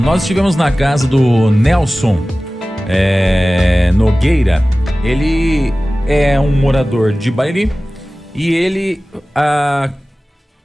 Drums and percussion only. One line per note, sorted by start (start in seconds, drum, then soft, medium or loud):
0.20 mid tom medium
0.36 kick loud
0.36 closed hi-hat medium
0.68 closed hi-hat soft
1.00 kick loud
1.00 cross-stick medium
1.00 closed hi-hat medium
1.17 mid tom medium
1.64 kick loud
1.64 closed hi-hat medium
1.97 closed hi-hat soft
1.97 mid tom medium
2.29 kick loud
2.29 closed hi-hat medium
2.61 closed hi-hat soft
2.78 mid tom medium
2.94 kick loud
2.94 closed hi-hat medium
3.25 closed hi-hat soft
3.58 kick loud
3.58 cross-stick medium
3.58 closed hi-hat medium
3.91 closed hi-hat soft
4.23 kick loud
4.23 closed hi-hat medium
4.23 mid tom medium
4.56 closed hi-hat soft
4.72 mid tom medium
4.87 snare loud
4.87 clap medium
4.87 floor tom loud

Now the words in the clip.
Nós estivemos na casa do Nelson é, Nogueira. Ele é um morador de Bairi e ele a,